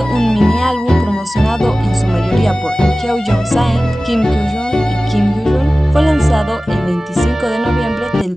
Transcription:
Already playing: B1 D4 E4 G#4 B5
0.15 A5
0.38 E2 E3 A3 C#4 F#4 A4 B5
0.87 E2 E3 A3 C#4 F#4 A4 B5
1.35 D2 D4 F#4 A4 A5
1.59 A1 D3 A3 D4 F#4 A4 F#5
1.83 F#5
2.07 E5
2.30 G1 G3 B3 F#4 G4 B4 F#5
2.79 D2 G3 B3 F#4 G4 B4
3.26 A1 C#4 A4 B4 E5
3.50 E1 E3 B3 C#4 E4 A4 B4 C#5
3.76 E5
3.99 C2 E5
4.22 D2 D3 A3 D4 F#4 A4 F#5
4.72 A1 D3 A3 D4 F#4 A4
5.44 D2 D3 A3 D4 F#4 A4
5.95 D5 F5
6.18 D2 D3 A3 D4 F4 A4
6.67 A1 D3 A3 D4 F4 A4 D5
7.16 D2 D3 A#3 D4 F4 A#4 D5
7.65 D2 D3 A#3 D4 F4 A#4
7.89 F1
8.13 G1 D3 G3 A#3 D4 G4 A#4

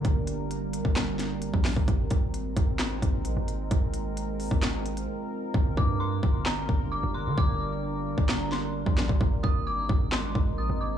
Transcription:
Already playing: G3 A#3 A#4
0.05 G1 C4, kick, closed hi-hat
0.27 closed hi-hat
0.51 closed hi-hat
0.73 closed hi-hat
0.85 G1, kick
0.96 snare, clap, closed hi-hat
1.19 snare, closed hi-hat
1.42 closed hi-hat
1.54 A#1, kick
1.65 snare, clap, open hi-hat
1.76 G1, kick
1.88 G#1 G#3 D#4 A#4, kick, closed hi-hat
2.10 G#1, kick, closed hi-hat
2.34 closed hi-hat
2.57 G#1, kick, closed hi-hat
2.79 snare, clap, closed hi-hat
3.02 G#1, kick, closed hi-hat
3.25 A#1, closed hi-hat
3.37 G#1
3.48 closed hi-hat
3.71 G#1 F4, kick, closed hi-hat
3.94 closed hi-hat
4.17 closed hi-hat
4.40 open hi-hat
4.51 G#1, kick
4.63 snare, clap, closed hi-hat
4.86 closed hi-hat
4.97 closed hi-hat
5.54 G1 G3 A#3 D4, kick
5.77 G2 D6, kick
6.00 C6
6.23 G1, kick
6.46 A#5, snare, clap
6.69 G1, kick
6.92 D6
7.03 G1
7.14 C6
7.26 D3
7.38 G1 D6, kick
8.18 G1, kick
8.29 A#5, snare, clap
8.52 C6, snare
8.86 A#1, kick
8.98 snare, clap
9.09 G1, kick
9.21 G#1 G#3 C4 D#4 A#4, kick
9.43 G#1 D#6, kick
9.67 D6
9.89 G#1, kick
10.12 C6, snare, clap
10.35 G#1, kick
10.58 A#1 D#6
10.70 G#1
10.81 D6

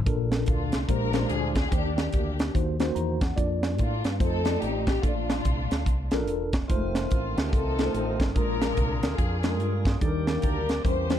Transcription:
0.06 A#1 A#2 D4 F4 A4 A#4, kick, closed hi-hat
0.32 snare, closed hi-hat
0.46 D2 A3 D4 F4, kick, closed hi-hat
0.72 C2, snare, closed hi-hat
0.87 A#1 A#2 G#3 D4 F4 G4 A#4 C5, kick, closed hi-hat
1.13 G#3 D4 G4 C5, snare, closed hi-hat
1.29 D2 G#4, closed hi-hat
1.55 G#4, kick, snare, closed hi-hat
1.71 D#2 D#3 A#3 D4 G4 C5, kick, closed hi-hat
1.78 D5
1.96 G4, snare, closed hi-hat
2.13 D2 A#3 D4 G4, kick, closed hi-hat
2.39 snare, closed hi-hat
2.54 D#2 D#3 A#3 D#4 F#4 C5, kick, closed hi-hat
2.80 A#3 D#4 F#4 C5, snare, closed hi-hat
2.95 E2 A#5, closed hi-hat
3.21 F#5, kick, snare, closed hi-hat
3.36 F2 A#3 D4 F4 D5, kick, closed hi-hat
3.63 snare, closed hi-hat
3.78 A2 A#3 D4 F4, kick, closed hi-hat
4.04 G2, snare, closed hi-hat
4.19 F2 A3 C4 D#4 F4 A4 C5, kick, closed hi-hat
4.45 A3 D#4 F4 D5, snare, closed hi-hat
4.62 A1 G4, closed hi-hat
4.87 G4, kick, snare, closed hi-hat
5.03 A#1 A#2 A3 D4 F4 A4, kick, closed hi-hat
5.09 D5
5.30 snare, closed hi-hat
5.45 C2, kick, closed hi-hat
5.71 D2, snare, closed hi-hat
5.86 C2, kick, closed hi-hat
6.11 A#1 D4 F4 A4 A#4, snare, closed hi-hat
6.28 E1, closed hi-hat
6.53 kick, snare, closed hi-hat
6.68 F1 D#3 G#3 A3 C4 D#4 F4 C5, kick, closed hi-hat
6.75 A3
6.95 snare, closed hi-hat
7.11 A1 F4, kick, closed hi-hat
7.37 D2 G4, snare, closed hi-hat
7.53 C2 C4 D#4 A4, kick, closed hi-hat
7.79 A3 D#4 F4 A#4, snare, closed hi-hat
7.85 C5
7.94 A1, closed hi-hat
8.20 G1, kick, snare, closed hi-hat
8.35 A#1 A#2 C#3 G#3 A#3 D4 F4 G#4 A#4, kick, closed hi-hat
8.40 D3
8.62 snare, closed hi-hat
8.77 C2, kick, closed hi-hat
9.03 D2, snare, closed hi-hat
9.18 F2 D4 F4 G#4, kick, closed hi-hat
9.43 G#3 D4 F4 G#4, snare, closed hi-hat
9.50 A#4
9.59 G2, closed hi-hat
9.85 kick, snare, closed hi-hat
10.01 D#2 D#3 G3 A#3 D4 D#4 G4 A4 D5, kick, closed hi-hat
10.08 A#4
10.27 snare, closed hi-hat
10.42 D2 D4 G4 A#4, kick, closed hi-hat
10.69 snare, closed hi-hat
10.85 E2 E3 G3 A#3 C#4 E4 G4 A#4 C5, kick, closed hi-hat
11.10 G3 C#4 E4 C#5, snare, closed hi-hat

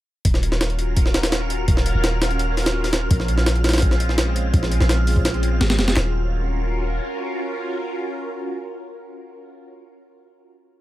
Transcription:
0.25 D#1 F6, kick, open hi-hat
0.34 snare
0.43 open hi-hat
0.52 snare
0.61 snare, open hi-hat
0.70 closed hi-hat
0.79 C#4 F4 F#4 A#4, open hi-hat
0.97 kick, open hi-hat
1.06 snare
1.14 snare, open hi-hat
1.23 snare, open hi-hat
1.32 snare, open hi-hat
1.50 open hi-hat
1.68 D#1, kick, open hi-hat
1.77 snare
1.86 open hi-hat
1.95 D#1
2.04 snare, open hi-hat
2.21 C#4 F4 F#4 A#4, snare, open hi-hat
2.31 closed hi-hat
2.39 open hi-hat
2.57 snare, open hi-hat
2.66 snare, open hi-hat
2.84 snare, open hi-hat
2.93 snare, open hi-hat
3.11 A#1, kick, open hi-hat
3.20 snare
3.28 open hi-hat
3.38 snare
3.46 snare, open hi-hat
3.55 closed hi-hat
3.64 G#3 C4 C#4 F4, snare, open hi-hat
3.69 snare, open hi-hat
3.73 snare, open hi-hat
3.78 snare, open hi-hat
3.82 kick, open hi-hat
3.91 snare
4.00 open hi-hat
4.09 snare
4.18 snare, open hi-hat
4.36 open hi-hat
4.54 A#1, kick, open hi-hat
4.63 snare
4.72 open hi-hat
4.80 A#1, snare
4.89 snare, open hi-hat
5.07 G#3 C4 C#4 F4, open hi-hat
5.16 kick
5.25 snare, open hi-hat
5.34 closed hi-hat
5.43 open hi-hat
5.61 G#1, snare, open hi-hat
5.70 snare, open hi-hat
5.79 F1, snare, open hi-hat
5.88 snare, open hi-hat
5.96 D#1 C#4 F4 F#4 A#4, snare, clap

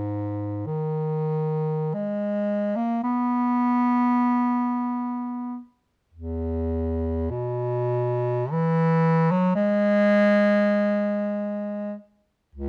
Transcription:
Already playing: G#2
0.67 D#3
1.94 G#3
2.76 A#3
3.03 B3
6.14 E2
7.31 B2
8.52 E3
9.31 F#3
9.55 G#3
12.55 C#2

